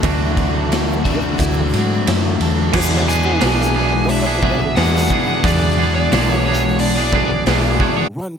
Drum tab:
CC |--------|x-------|--------|
RD |xxxxxxxx|--------|--------|
HH |--------|--o-o-o-|o-o-o-o-|
SD |--o---o-|--o---o-|--o---o-|
BD |oo-oo---|o----o-o|o----o-o|